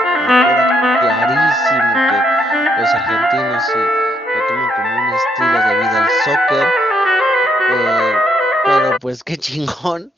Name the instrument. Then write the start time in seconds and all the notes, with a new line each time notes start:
oboe
0.04 F4
0.16 D4
0.27 B3
0.43 F5
0.57 E5
0.71 G#5
0.82 B3
0.96 E5
1.10 A5
1.23 F5
1.35 G#5
1.50 A5
1.66 E5
1.80 G#5
1.95 C4
2.10 G5
2.24 E5
2.39 A5
2.52 D4
2.67 G5
2.82 F5
2.96 A5
3.08 E4
3.23 F5
3.38 D5
3.54 G#5
3.68 A4
4.27 B4
4.41 C5
4.56 B5
4.70 G5
4.84 A5
4.98 B5
5.12 C5
5.27 A5
5.41 E4
5.56 F#5
5.70 B4
5.83 G5
5.94 E4
6.08 B4
6.20 A5
6.35 F#5
6.48 D5
6.62 B4
6.77 A4
6.91 G4
7.05 F#4
7.20 C5
7.34 B4
7.47 D#5
7.60 F#4
7.73 B4
7.87 E5
8.00 C5
8.13 D#5
8.26 E5
8.40 B4
8.53 D#5
8.64 G4
8.79 D5
8.92 B4